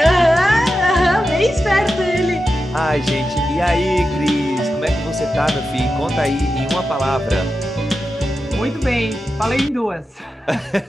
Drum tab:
RD |x-x-x-x-x-x-x-x-|x-x-x-x-x-x-x-x-|x-x-x-x-x-x-x-x-|x-x-x-xxx-x-xxx-|
HH |----------------|----------------|----------------|--------------o-|
SD |----o-------o---|----o-------o---|----o-------o---|----o-o--------o|
BD |o-----o---o-----|o-----o-o-o-----|o-----o---o-----|o-----o-o-o-----|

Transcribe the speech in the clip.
Aham, aham, bem esperto ele. Ai, gente. E aí, Cris? Como é que você tá, meu filho? Conta aí em uma palavra. Muito bem, falei em duas.